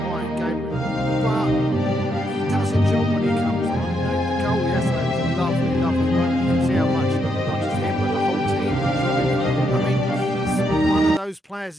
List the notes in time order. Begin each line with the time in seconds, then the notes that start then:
Already playing: D#2 D#3 G3 A#3 D#4 G4 A#4 D#5 G5 A#5
0.10 D#5
0.20 F3 A#4
0.36 G4
0.46 D#3 D#4
0.61 A#3
0.71 C2 C3 D#3 G3 C4 D#4 G4 F5
0.84 C2 D#3
0.91 C5
0.96 C2 D#3
1.07 C2 D#3 G4
1.22 C2 D#3 C5
1.34 C2 D#3
1.42 G3
1.47 C2 D#3 D#5
1.57 C2 D#3 C5
1.72 G1 G2 G3 B3 D4 D5
1.84 G2 G3
1.92 B4
1.98 G1 G2 G3
2.08 G2 G3 G4
2.13 F5
2.23 B4 G5
2.36 G2 G3
2.41 D3
2.48 G1 G2 G3
2.58 G3 B4 D5
2.62 G2
2.72 G1 G2 G3 A#3 D#5
2.76 A#3 D#4
2.85 G2 G3
2.91 A#4
2.98 G1 G2 G3
3.08 G2 G3 G4
3.22 G1 G2 G3 A#4 F5
3.35 G2 G3
3.42 G3
3.48 G1 G2 G3
3.58 G3 A#4 G5
3.62 G2
3.73 F1 F2 G#3 C4 F4 C5 G#5
3.86 F2 G#3
3.91 C5
3.98 F1 F2 G#3
4.08 F2 G#3 G#4
4.25 C5
4.36 F2 G#3
4.41 C3
4.48 F1 F2 G#3
4.57 G#3 C5
4.61 F2
4.72 E1 E2 G3 G4 E5
4.85 E2 G3
4.91 C5
4.98 E1 E2 G3
5.07 E2 G3 G4
5.23 E1 E2 G3 C5
5.36 E2 G3
5.40 E3
5.48 E1 E2 G3 D5
5.56 C5
5.61 E2 G3
5.71 F1 F2 F3 G#3 G#4 C5
5.85 F2 F3
5.90 C5
5.98 F1 F2 F3
6.06 G#4
6.11 F2 F3 D#5
6.25 F5
6.36 F2 C3 F3
6.47 F1 F2 F3
6.56 C5
6.61 F2 F3 C5
6.72 G1 G2 D#3 G3 G4 D5
6.86 G2 D#3 C5
6.98 G1 G2 D#3
7.07 G2 D#3 G4
7.22 G1 G2 D#3 C5 D#5
7.33 G2 D#3
7.39 G3
7.46 G1 G2 D#3
7.56 G2 C5
7.60 D#3 F5
7.69 G1 G2 D3 B3 D4 B4 G5
7.83 G2 D3
7.89 D5
7.96 G1 G2 D3
8.06 G2 D3 G4
8.23 D5
8.33 G2 D3
8.39 D3
8.44 G1 G2 D3
8.56 D3 D5
8.60 G2
8.69 C2 C3 D#3 D4 C5 F5
8.80 C3 D#3
8.88 D5
8.94 C2 C3 D#3
9.06 C3 D#3 G4
9.18 C2 C3 D#3 D5
9.31 C3 D#3
9.38 C4
9.43 C2 C3 D#3 D#5
9.54 D#3 D5
9.58 C3
9.68 B1 B2 G3 G4 D5
9.81 B2 G3
9.87 D5
9.94 B1 B2 G3
10.03 B2 G3 G4 F5
10.19 D5 G5
10.32 B2 G3
10.37 B3
10.44 B1 B2 G3
10.53 D5
10.57 B2 G3 D5
10.69 D#2 D#3 G3 D#4 G4 A#4 A#5
10.83 D#2 G3 D#5
10.94 D#2 G3
11.03 D#2 G4
11.07 G3